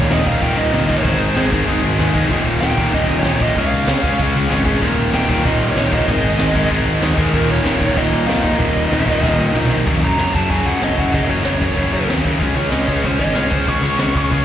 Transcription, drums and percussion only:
0.11 snare loud
0.11 crash medium
0.27 kick medium
0.42 kick loud
0.42 crash medium
0.74 snare loud
0.74 crash medium
0.90 kick medium
1.05 kick loud
1.05 crash medium
1.37 snare loud
1.37 crash medium
1.53 kick loud
1.68 kick loud
1.68 crash medium
2.00 snare loud
2.00 crash medium
2.15 kick loud
2.31 kick loud
2.31 crash medium
2.62 snare loud
2.62 crash medium
2.78 kick medium
2.94 kick loud
2.94 crash medium
3.25 snare loud
3.25 crash medium
3.41 kick medium
3.56 kick medium
3.56 crash medium
3.88 snare loud
3.88 crash medium
4.04 kick medium
4.20 kick loud
4.20 crash medium
4.51 snare loud
4.51 crash medium
4.66 kick loud
4.82 kick loud
4.82 crash medium
5.14 snare loud
5.14 crash medium
5.29 kick medium
5.45 kick loud
5.45 crash medium
5.77 snare loud
5.77 crash medium
5.92 kick medium
6.08 kick loud
6.08 crash medium
6.39 snare loud
6.39 crash medium
6.55 kick medium
6.71 kick loud
6.71 crash medium
7.02 snare loud
7.02 crash medium
7.18 kick loud
7.33 kick medium
7.33 crash medium
7.66 snare loud
7.66 crash medium
7.81 kick medium
7.97 kick loud
7.97 crash medium
8.29 snare loud
8.29 crash medium
8.44 kick medium
8.60 kick loud
8.60 crash medium
8.92 snare loud
8.92 crash medium
9.08 kick medium
9.23 kick loud
9.23 snare medium
9.55 mid tom medium
9.71 floor tom loud
9.86 kick loud
9.86 crash medium
10.02 crash medium
10.19 snare loud
10.19 crash medium
10.35 kick medium
10.35 crash medium
10.50 kick medium
10.50 crash medium
10.66 crash medium
10.82 snare loud
10.82 crash medium
10.98 kick medium
10.98 crash medium
11.14 kick loud
11.14 crash medium
11.30 crash medium
11.45 snare loud
11.45 crash medium
11.61 kick medium
11.61 crash medium
11.77 kick medium
11.77 crash medium
11.93 crash medium
12.10 snare loud
12.10 crash medium
12.25 kick medium
12.25 crash medium
12.41 kick loud
12.41 crash medium
12.57 crash medium
12.72 snare loud
12.72 crash medium
12.88 kick medium
12.88 crash medium
13.04 kick loud
13.04 crash medium
13.20 crash medium
13.36 snare loud
13.36 crash medium
13.51 kick medium
13.51 crash medium
13.68 kick loud
13.68 crash medium
13.84 crash medium
13.99 snare loud
13.99 crash medium
14.16 kick medium
14.16 crash medium
14.32 kick loud
14.32 crash medium

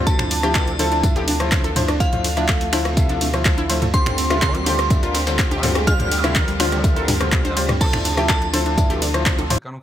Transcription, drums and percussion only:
0.07 kick loud
0.07 closed hi-hat medium
0.07 tambourine medium
0.07 high conga medium
0.19 finger snap medium
0.19 closed hi-hat soft
0.19 mid tom medium
0.31 open hi-hat loud
0.31 ride medium
0.31 tambourine medium
0.43 cross-stick medium
0.43 closed hi-hat soft
0.43 high conga medium
0.55 kick loud
0.55 snare loud
0.55 clap loud
0.55 closed hi-hat medium
0.55 tambourine medium
0.67 closed hi-hat soft
0.79 open hi-hat loud
0.79 ride medium
0.79 tambourine medium
0.79 high conga medium
0.92 closed hi-hat soft
1.03 kick loud
1.03 closed hi-hat medium
1.03 mid tom medium
1.03 tambourine medium
1.16 snare medium
1.16 closed hi-hat soft
1.28 open hi-hat loud
1.28 ride medium
1.28 tambourine medium
1.28 high conga medium
1.40 cross-stick medium
1.40 closed hi-hat soft
1.52 kick loud
1.52 snare loud
1.52 clap loud
1.52 closed hi-hat medium
1.52 tambourine medium
1.64 closed hi-hat soft
1.64 high conga medium
1.76 mid tom medium
1.76 open hi-hat loud
1.76 ride medium
1.76 tambourine medium
1.88 cross-stick medium
1.88 closed hi-hat soft
2.00 kick loud
2.00 closed hi-hat medium
2.00 tambourine medium
2.00 high conga medium
2.13 closed hi-hat soft
2.13 mid tom medium
2.24 open hi-hat loud
2.24 ride medium
2.24 tambourine medium
2.37 cross-stick soft
2.37 closed hi-hat soft
2.37 high conga medium
2.48 kick loud
2.48 snare loud
2.48 clap loud
2.48 closed hi-hat medium
2.48 tambourine medium
2.61 closed hi-hat soft
2.73 finger snap medium
2.73 open hi-hat loud
2.73 ride medium
2.73 tambourine medium
2.73 high conga medium
2.85 cross-stick medium
2.85 closed hi-hat soft
2.97 kick loud
2.97 closed hi-hat medium
2.97 tambourine medium
3.09 snare soft
3.09 closed hi-hat soft
3.21 open hi-hat loud
3.21 ride medium
3.21 tambourine medium
3.21 high conga medium
3.34 cross-stick medium
3.34 closed hi-hat soft
3.45 kick loud
3.45 snare loud
3.45 clap loud
3.45 closed hi-hat medium
3.45 tambourine medium
3.58 closed hi-hat soft
3.58 high conga medium
3.69 open hi-hat loud
3.69 ride medium
3.69 tambourine medium
3.82 closed hi-hat soft
3.82 mid tom medium
3.94 kick loud
3.94 closed hi-hat medium
3.94 tambourine medium
3.94 high conga loud
4.06 finger snap medium
4.06 closed hi-hat soft
4.06 mid tom medium
4.18 open hi-hat loud
4.18 ride medium
4.18 tambourine medium
4.30 cross-stick medium
4.30 closed hi-hat soft
4.30 high conga medium
4.42 kick loud
4.42 snare loud
4.42 clap loud
4.42 closed hi-hat medium
4.42 tambourine medium
4.55 closed hi-hat soft
4.66 open hi-hat loud
4.66 ride medium
4.66 tambourine medium
4.66 high conga loud
4.79 cross-stick medium
4.79 closed hi-hat soft
4.90 kick loud
4.90 closed hi-hat medium
4.90 mid tom medium
4.90 tambourine medium
5.03 closed hi-hat soft
5.14 snare loud
5.14 open hi-hat loud
5.14 ride medium
5.14 tambourine medium
5.14 high conga medium
5.27 cross-stick soft
5.27 snare loud
5.27 closed hi-hat soft
5.27 tambourine medium
5.39 kick loud
5.39 snare loud
5.39 clap loud
5.39 closed hi-hat medium
5.39 tambourine medium
5.51 closed hi-hat soft
5.51 high conga loud
5.63 mid tom medium
5.63 open hi-hat loud
5.63 ride medium
5.63 tambourine medium
5.75 cross-stick medium
5.75 closed hi-hat soft
5.87 kick loud
5.87 closed hi-hat medium
5.87 tambourine medium
5.87 high conga loud
5.99 closed hi-hat soft
5.99 mid tom medium
6.11 open hi-hat loud
6.11 ride medium
6.11 tambourine medium
6.24 cross-stick medium
6.24 closed hi-hat soft
6.24 high conga medium
6.35 kick loud
6.35 snare loud
6.35 clap loud
6.35 closed hi-hat medium
6.35 tambourine medium
6.48 closed hi-hat soft
6.60 finger snap medium
6.60 open hi-hat loud
6.60 ride medium
6.60 tambourine medium
6.60 high conga loud
6.72 cross-stick soft
6.72 snare soft
6.72 closed hi-hat soft
6.84 kick loud
6.84 closed hi-hat medium
6.84 tambourine medium
6.96 closed hi-hat soft
7.08 snare loud
7.08 mid tom medium
7.08 open hi-hat loud
7.08 ride medium
7.08 tambourine medium
7.08 high conga medium
7.20 cross-stick medium
7.20 closed hi-hat soft
7.32 kick loud
7.32 clap loud
7.32 closed hi-hat medium
7.32 tambourine medium
7.45 snare soft
7.45 closed hi-hat soft
7.45 high conga loud
7.57 open hi-hat loud
7.57 ride medium
7.57 tambourine medium
7.69 cross-stick medium
7.69 closed hi-hat soft
7.69 mid tom medium
7.81 kick loud
7.81 closed hi-hat medium
7.81 crash medium
7.81 tambourine medium
7.81 high conga loud
7.93 finger snap medium
7.93 closed hi-hat soft
7.93 mid tom medium
8.05 open hi-hat loud
8.05 ride medium
8.05 tambourine medium
8.17 cross-stick medium
8.17 closed hi-hat soft
8.17 high conga medium
8.29 kick loud
8.29 snare loud
8.29 clap loud
8.29 closed hi-hat medium
8.29 tambourine medium
8.42 closed hi-hat soft
8.53 open hi-hat loud
8.53 ride medium
8.53 tambourine medium
8.53 high conga loud
8.66 closed hi-hat soft
8.78 kick loud
8.78 closed hi-hat medium
8.78 mid tom medium
8.78 tambourine medium
8.90 snare medium
8.90 closed hi-hat soft
9.02 open hi-hat loud
9.02 ride medium
9.02 tambourine medium
9.02 high conga medium
9.14 cross-stick medium
9.14 closed hi-hat soft
9.26 kick loud
9.26 snare loud
9.26 clap loud
9.26 closed hi-hat medium
9.26 tambourine medium
9.38 closed hi-hat soft
9.38 high conga loud
9.50 mid tom medium
9.50 open hi-hat loud
9.50 ride medium
9.50 tambourine medium

